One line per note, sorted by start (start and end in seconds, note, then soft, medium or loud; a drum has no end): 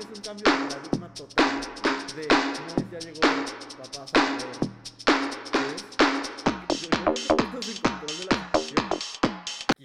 0.00 0.91 D#1 medium
0.00 cabasa soft
0.15 cabasa soft
0.24 cabasa medium
0.38 cabasa soft
0.46 snare loud
0.46 cabasa soft
0.70 cabasa medium
0.84 cabasa soft
0.93 2.76 D#1 medium
0.93 cabasa soft
1.16 cabasa medium
1.30 cabasa soft
1.39 snare loud
1.39 cabasa soft
1.63 cabasa medium
1.77 cabasa soft
1.85 snare medium
1.85 cabasa soft
1.99 cabasa soft
2.09 cabasa medium
2.22 cabasa soft
2.31 snare loud
2.31 cabasa soft
2.55 cabasa medium
2.69 cabasa soft
2.78 4.60 D#1 medium
2.78 cabasa soft
3.01 cabasa medium
3.15 cabasa soft
3.23 snare loud
3.23 cabasa soft
3.47 cabasa medium
3.61 cabasa soft
3.70 cabasa soft
3.84 cabasa soft
3.93 cabasa medium
4.07 cabasa soft
4.16 snare loud
4.16 cabasa soft
4.40 cabasa medium
4.53 cabasa soft
4.62 6.45 D#1 medium
4.62 cabasa soft
4.86 cabasa medium
5.00 cabasa soft
5.08 snare loud
5.08 cabasa soft
5.23 cabasa soft
5.32 cabasa medium
5.46 cabasa soft
5.54 snare medium
5.54 cabasa soft
5.69 cabasa soft
5.78 cabasa medium
5.92 cabasa soft
6.00 snare loud
6.00 cabasa soft
6.15 cabasa soft
6.24 cabasa medium
6.38 cabasa soft
6.47 6.68 D#1 medium
6.47 kick loud
6.47 clap soft
6.47 closed hi-hat medium
6.70 7.05 D#1 loud
6.70 open hi-hat loud
6.84 closed hi-hat medium
6.93 kick loud
6.93 clap soft
6.93 closed hi-hat medium
7.07 7.28 D#2 loud
7.16 open hi-hat loud
7.30 7.38 D#2 medium
7.30 closed hi-hat medium
7.39 kick loud
7.39 clap medium
7.39 closed hi-hat medium
7.62 open hi-hat loud
7.76 closed hi-hat medium
7.85 kick loud
7.85 clap medium
7.85 closed hi-hat medium
8.08 open hi-hat loud
8.22 closed hi-hat medium
8.31 kick loud
8.31 clap medium
8.31 closed hi-hat medium
8.54 8.89 D#2 medium
8.54 open hi-hat loud
8.68 closed hi-hat medium
8.77 kick loud
8.77 clap medium
8.77 closed hi-hat medium
8.91 8.99 F1 loud
8.91 open hi-hat medium
9.01 open hi-hat loud
9.15 closed hi-hat medium
9.24 9.68 D#1 loud
9.24 kick loud
9.24 clap medium
9.24 closed hi-hat medium
9.47 open hi-hat loud
9.61 closed hi-hat medium